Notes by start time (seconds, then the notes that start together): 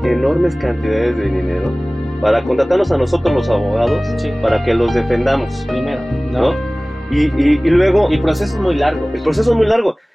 Already playing: A#3
0.01 D2 D3 C4 D4 F4 A#4 C5
0.63 D2
0.83 C4 D4 F4 C5
1.24 C2
1.64 D2 C4 D4 F4 G4
2.44 C4 D4 F4 A#4
2.86 F1
3.26 G1 G2 D3 G3 A#3 D4 G4 A4 D5
3.34 A#4
3.87 G1 D#5
4.07 A#3 G4 A#4
4.48 F1 F5
4.88 G1 A#3 D4 G4 A#4 G5
5.69 D3 A#3 G4 C5 D#5
6.10 C2 G2 C4 D#4 G4 A#4
6.51 C5
7.12 C2
7.32 C4 D#4 G4 C5
7.73 C2 F4
8.13 C2 C4 D#4 G4 A#4
8.94 C4 D#4 G4 C5
9.35 D2